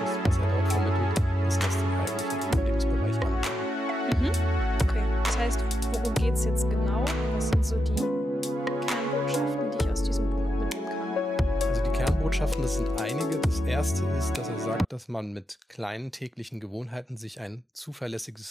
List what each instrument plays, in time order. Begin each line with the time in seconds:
Already playing: analog synth pad F#3 C#4 E4 G#4 A4, synth keys A3 C#4 E4 F#4 C#5, synth pluck G#5
0.25 808-style bass F#2, kick
0.70 synth pluck F#5, closed hi-hat
1.16 808-style bass F#2, kick, closed hi-hat
1.62 clap, closed hi-hat
2.07 closed hi-hat
2.19 closed hi-hat
2.30 closed hi-hat
2.41 closed hi-hat
2.50 808-style bass A1, synth keys A3 C#4 E4, analog synth pad A3 F#4, kick, closed hi-hat
2.56 synth keys F#4 C#5
2.99 808-style bass A2
3.22 808-style bass A1, cross-stick
3.44 clap, closed hi-hat
3.89 synth pluck E5
4.12 808-style bass E2, kick
4.34 closed hi-hat
4.58 808-style bass G#1
4.80 808-style bass A1, kick, closed hi-hat
5.26 clap, closed hi-hat
5.71 closed hi-hat
5.82 closed hi-hat
5.94 closed hi-hat
6.05 closed hi-hat
6.14 808-style bass B1, analog synth pad D#3 A3 B3, synth keys D#3 A3 B3, kick, closed hi-hat
6.20 synth keys F#4 B4
7.08 clap, closed hi-hat
7.53 808-style bass C#2, kick
7.96 analog synth pad C#3 F4 G#4 B4 C#5, synth keys G#3 B3 C#4, closed hi-hat
8.01 synth keys F4 B4
8.43 closed hi-hat
8.67 cross-stick
8.89 clap, closed hi-hat
9.13 synth keys G#4 C#5
9.34 synth keys D4 B4 F5, closed hi-hat
9.58 synth keys G#4 C#5
9.79 808-style bass F#1, analog synth pad F#3 E4 F#4 C#5 G#5, synth keys A3 C#4 E4 G#4 A4, kick, closed hi-hat
10.71 finger snap, closed hi-hat
11.16 synth keys E4 C#5
11.39 808-style bass F#1, kick
11.61 synth keys G#3 A3 E4 C#5, closed hi-hat
12.07 808-style bass F#1, kick, closed hi-hat
12.52 synth keys E4 B4, finger snap, closed hi-hat
12.98 closed hi-hat
13.09 closed hi-hat
13.20 synth keys C#4 A4, closed hi-hat
13.32 closed hi-hat
13.43 808-style bass D2, analog synth pad D3 A3 E4 F#4, synth keys F#3 E4, kick, closed hi-hat
13.90 808-style bass F#2
14.12 808-style bass D2
14.35 finger snap, closed hi-hat
14.80 808-style bass D3, kick